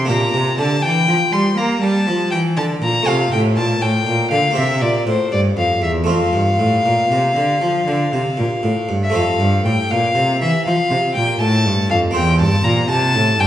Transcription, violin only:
0, 0, Header, 1, 2, 480
1, 0, Start_track
1, 0, Key_signature, -1, "major"
1, 0, Tempo, 495868
1, 99, Time_signature, 12, 3, 24, 8
1, 4419, Tempo, 509338
1, 9699, Tempo, 496689
1, 12889, End_track
2, 0, Start_track
2, 0, Title_t, "Violin"
2, 0, Program_c, 0, 40
2, 89, Note_on_c, 0, 82, 80
2, 558, Note_off_c, 0, 82, 0
2, 564, Note_on_c, 0, 81, 82
2, 796, Note_on_c, 0, 79, 93
2, 811, Note_off_c, 0, 81, 0
2, 1283, Note_on_c, 0, 84, 79
2, 1297, Note_off_c, 0, 79, 0
2, 1522, Note_on_c, 0, 82, 71
2, 1536, Note_off_c, 0, 84, 0
2, 1761, Note_on_c, 0, 81, 86
2, 1775, Note_off_c, 0, 82, 0
2, 2233, Note_off_c, 0, 81, 0
2, 2239, Note_on_c, 0, 79, 75
2, 2316, Note_off_c, 0, 79, 0
2, 2485, Note_on_c, 0, 81, 75
2, 2563, Note_off_c, 0, 81, 0
2, 2739, Note_on_c, 0, 82, 78
2, 2979, Note_on_c, 0, 77, 76
2, 2993, Note_off_c, 0, 82, 0
2, 3212, Note_off_c, 0, 77, 0
2, 3218, Note_on_c, 0, 79, 72
2, 3295, Note_off_c, 0, 79, 0
2, 3452, Note_on_c, 0, 81, 84
2, 3696, Note_on_c, 0, 79, 84
2, 3710, Note_off_c, 0, 81, 0
2, 4163, Note_off_c, 0, 79, 0
2, 4169, Note_on_c, 0, 77, 73
2, 4410, Note_off_c, 0, 77, 0
2, 4422, Note_on_c, 0, 76, 73
2, 4655, Note_on_c, 0, 74, 65
2, 4669, Note_off_c, 0, 76, 0
2, 4894, Note_off_c, 0, 74, 0
2, 4901, Note_on_c, 0, 72, 68
2, 5124, Note_off_c, 0, 72, 0
2, 5130, Note_on_c, 0, 74, 67
2, 5205, Note_off_c, 0, 74, 0
2, 5368, Note_on_c, 0, 77, 72
2, 5603, Note_off_c, 0, 77, 0
2, 5610, Note_on_c, 0, 76, 71
2, 5685, Note_off_c, 0, 76, 0
2, 5860, Note_on_c, 0, 77, 75
2, 8472, Note_off_c, 0, 77, 0
2, 8631, Note_on_c, 0, 76, 66
2, 8743, Note_on_c, 0, 77, 68
2, 8757, Note_off_c, 0, 76, 0
2, 9214, Note_off_c, 0, 77, 0
2, 9219, Note_on_c, 0, 79, 70
2, 9454, Note_on_c, 0, 77, 80
2, 9469, Note_off_c, 0, 79, 0
2, 9933, Note_off_c, 0, 77, 0
2, 9939, Note_on_c, 0, 76, 75
2, 10164, Note_off_c, 0, 76, 0
2, 10170, Note_on_c, 0, 77, 80
2, 10638, Note_off_c, 0, 77, 0
2, 10644, Note_on_c, 0, 79, 81
2, 10889, Note_off_c, 0, 79, 0
2, 10901, Note_on_c, 0, 81, 93
2, 11371, Note_off_c, 0, 81, 0
2, 11381, Note_on_c, 0, 77, 73
2, 11458, Note_off_c, 0, 77, 0
2, 11624, Note_on_c, 0, 79, 78
2, 11850, Note_off_c, 0, 79, 0
2, 11856, Note_on_c, 0, 81, 84
2, 12090, Note_on_c, 0, 82, 81
2, 12105, Note_off_c, 0, 81, 0
2, 12333, Note_off_c, 0, 82, 0
2, 12339, Note_on_c, 0, 81, 97
2, 12824, Note_on_c, 0, 79, 82
2, 12838, Note_off_c, 0, 81, 0
2, 12889, Note_off_c, 0, 79, 0
2, 12889, End_track
0, 0, End_of_file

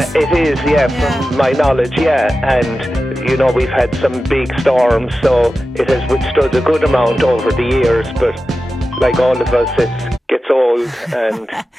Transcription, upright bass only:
0, 0, Header, 1, 2, 480
1, 0, Start_track
1, 0, Key_signature, 0, "major"
1, 0, Tempo, 326264
1, 494, Time_signature, 4, 2, 24, 8
1, 14978, End_track
2, 0, Start_track
2, 0, Title_t, "Upright bass"
2, 0, Program_c, 0, 32
2, 9, Note_on_c, 0, 31, 88
2, 282, Note_off_c, 0, 31, 0
2, 304, Note_on_c, 0, 36, 90
2, 469, Note_off_c, 0, 36, 0
2, 489, Note_on_c, 0, 36, 98
2, 922, Note_off_c, 0, 36, 0
2, 974, Note_on_c, 0, 36, 90
2, 1405, Note_off_c, 0, 36, 0
2, 1453, Note_on_c, 0, 40, 94
2, 1884, Note_off_c, 0, 40, 0
2, 1938, Note_on_c, 0, 41, 85
2, 2367, Note_off_c, 0, 41, 0
2, 2412, Note_on_c, 0, 36, 93
2, 2844, Note_off_c, 0, 36, 0
2, 2907, Note_on_c, 0, 40, 92
2, 3332, Note_off_c, 0, 40, 0
2, 3378, Note_on_c, 0, 36, 96
2, 3807, Note_off_c, 0, 36, 0
2, 3864, Note_on_c, 0, 36, 89
2, 4131, Note_off_c, 0, 36, 0
2, 4164, Note_on_c, 0, 41, 86
2, 4321, Note_off_c, 0, 41, 0
2, 4334, Note_on_c, 0, 36, 94
2, 4765, Note_off_c, 0, 36, 0
2, 4813, Note_on_c, 0, 36, 100
2, 5244, Note_off_c, 0, 36, 0
2, 5299, Note_on_c, 0, 40, 97
2, 5728, Note_off_c, 0, 40, 0
2, 5778, Note_on_c, 0, 41, 90
2, 6207, Note_off_c, 0, 41, 0
2, 6255, Note_on_c, 0, 36, 80
2, 6685, Note_off_c, 0, 36, 0
2, 6735, Note_on_c, 0, 40, 84
2, 7165, Note_off_c, 0, 40, 0
2, 7217, Note_on_c, 0, 36, 93
2, 7646, Note_off_c, 0, 36, 0
2, 7687, Note_on_c, 0, 36, 84
2, 7961, Note_off_c, 0, 36, 0
2, 7987, Note_on_c, 0, 41, 91
2, 8151, Note_off_c, 0, 41, 0
2, 8170, Note_on_c, 0, 36, 86
2, 8602, Note_off_c, 0, 36, 0
2, 8664, Note_on_c, 0, 36, 100
2, 9089, Note_off_c, 0, 36, 0
2, 9136, Note_on_c, 0, 40, 95
2, 9565, Note_off_c, 0, 40, 0
2, 9608, Note_on_c, 0, 41, 88
2, 10040, Note_off_c, 0, 41, 0
2, 10089, Note_on_c, 0, 36, 89
2, 10521, Note_off_c, 0, 36, 0
2, 10559, Note_on_c, 0, 40, 94
2, 10995, Note_off_c, 0, 40, 0
2, 11043, Note_on_c, 0, 36, 97
2, 11477, Note_off_c, 0, 36, 0
2, 11520, Note_on_c, 0, 36, 91
2, 11796, Note_off_c, 0, 36, 0
2, 11812, Note_on_c, 0, 40, 76
2, 11981, Note_off_c, 0, 40, 0
2, 12008, Note_on_c, 0, 29, 89
2, 12439, Note_off_c, 0, 29, 0
2, 12480, Note_on_c, 0, 29, 93
2, 12915, Note_off_c, 0, 29, 0
2, 12964, Note_on_c, 0, 33, 98
2, 13397, Note_off_c, 0, 33, 0
2, 13443, Note_on_c, 0, 34, 83
2, 13876, Note_off_c, 0, 34, 0
2, 13923, Note_on_c, 0, 31, 80
2, 14356, Note_off_c, 0, 31, 0
2, 14407, Note_on_c, 0, 35, 92
2, 14838, Note_off_c, 0, 35, 0
2, 14884, Note_on_c, 0, 31, 91
2, 14978, Note_off_c, 0, 31, 0
2, 14978, End_track
0, 0, End_of_file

